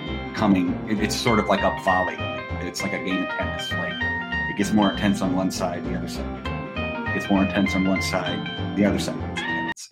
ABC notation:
X:1
M:4/4
L:1/8
Q:"Swing" 1/4=197
K:C
V:1 name="Clean electric guitar"
c4- c z3 | c'2 _b c' b g _e c- | c z c2 _e _B e g | _e g _b f b z g g- |
g3 z4 z | z2 c2 _e _B e g | _e g c' f c' z g g- | g3 z2 [d_b] [db] [db] |]
V:2 name="Steel-string acoustic guitar"
[C,G,CEG] [CEG] [C,G,CEG] [CEG] [G,CEG] [CEG] [C,G,CEG] [CEG] | [C,G,CEG] [CEG] [C,G,CEG] [CEG] [G,CEG] [CEG] [C,G,CEG] [EG] | [C,G,CEG] [CEG] [C,G,CEG] [CEG] [G,CEG] [CEG] [C,G,CEG] [CEG] | [G,,D,F,B,FG] [F,B,FG] [G,,D,F,B,FG] [F,B,FG] [F,B,FG] [F,B,FG] [G,,D,F,B,FG] [F,B,FG] |
[G,,D,F,B,FG] [F,B,FG] [G,,D,F,B,FG] [F,B,FG] [F,B,FG] [F,B,FG] [G,,D,F,B,FG] [F,B,FG] | [C,G,CEG] [CEG] [C,G,CEG] [CEG] [G,CEG] [CEG] [C,G,CEG] [CEG] | [F,CFA] [CFA] [F,CFA] [CFA] [F,CFA] [CFA] [F,CFA] [CFA] | [G,,D,F,B,FG] [F,B,FG] [G,,D,F,B,FG] [F,B,FG] [F,B,FG] [F,B,FG] [G,,D,F,B,FG] [F,B,FG] |]
V:3 name="Clean electric guitar" clef=bass
[C,G,] [C,G,] [C,A,] [C,G,] [C,_B,] [C,B,] [C,A,] [C,G,] | z8 | z8 | z8 |
z8 | [C,G,] [C,G,] [C,A,] [C,G,] [C,_B,] [C,B,] [C,A,] [C,G,] | [F,,C,] [F,,C,] [F,,D,] [F,,C,] [F,,_E,] [F,,E,] [F,,D,] [F,,C,] | [G,,D,] [G,,D,] [G,,E,] [G,,D,] [G,,F,] [G,,F,] [G,,E,] [G,,D,] |]
V:4 name="Upright bass" clef=bass
C,, z G,,, z A,,, z B,,, z | C,, z D,, z F,, z G,, z | E,, z G,, z F,, z E,, z | G,, z F,, z D,, z G,,, z |
B,,, z A,,, z G,,, z B,,, z | C,, z _E,, z =E,, z G,, z | F,, z E,, z F,, z A,, z | G,, z E,, z F,, z D,, z |]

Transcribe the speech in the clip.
coming. It, it's sort of like a volley, like it's like a game of tennis, like it gets more intense on one side, the other side gets more intense. It gets more intense on one side, the other side gets intense.